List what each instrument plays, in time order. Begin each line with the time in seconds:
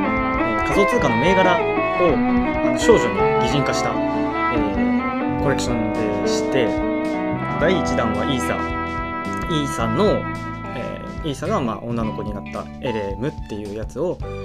0.05 nylon-string guitar A2, cello C4
0.23 nylon-string guitar G3
0.40 cello E4, nylon-string guitar E4
0.57 nylon-string guitar F#4
0.74 nylon-string guitar E4, cello C5
0.91 nylon-string guitar G3, cello B4
1.07 nylon-string guitar A#2, cello A#4
1.26 nylon-string guitar F#3
1.43 nylon-string guitar E4
1.60 nylon-string guitar F#4, cello G#4
1.76 nylon-string guitar E4, cello F#4
1.94 nylon-string guitar F#3
2.10 nylon-string guitar B2, cello B3
2.28 nylon-string guitar F#3
2.45 cello D#4, nylon-string guitar D#4
2.64 nylon-string guitar E4
2.80 nylon-string guitar D#4, cello B4
2.99 nylon-string guitar F#3
3.16 nylon-string guitar C3, cello A4
3.38 nylon-string guitar A3
3.53 cello C4, nylon-string guitar E4
3.75 nylon-string guitar F#4
3.93 cello D4, nylon-string guitar E4
4.14 nylon-string guitar A3
4.32 nylon-string guitar B2, cello E4
4.54 nylon-string guitar G3, cello D4
4.76 cello B3, nylon-string guitar B3
4.99 nylon-string guitar C4, cello C4
5.20 nylon-string guitar B3, cello D4
5.45 nylon-string guitar G3
5.69 nylon-string guitar B2, cello D#4
5.96 nylon-string guitar F#3
6.23 nylon-string guitar A3
6.51 nylon-string guitar B3
6.81 nylon-string guitar A3
7.13 nylon-string guitar F#3
7.40 nylon-string guitar E2, cello E4
7.48 nylon-string guitar B2
7.55 nylon-string guitar G3
7.61 nylon-string guitar B3
7.68 nylon-string guitar E4
7.75 nylon-string guitar G4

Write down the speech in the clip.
えー、仮想通貨の銘柄をあの少女に擬人化した、えー、コレクションでして 第1弾はイーサ イーサの、イーサがまあ女の子になったエレムっていうやつを、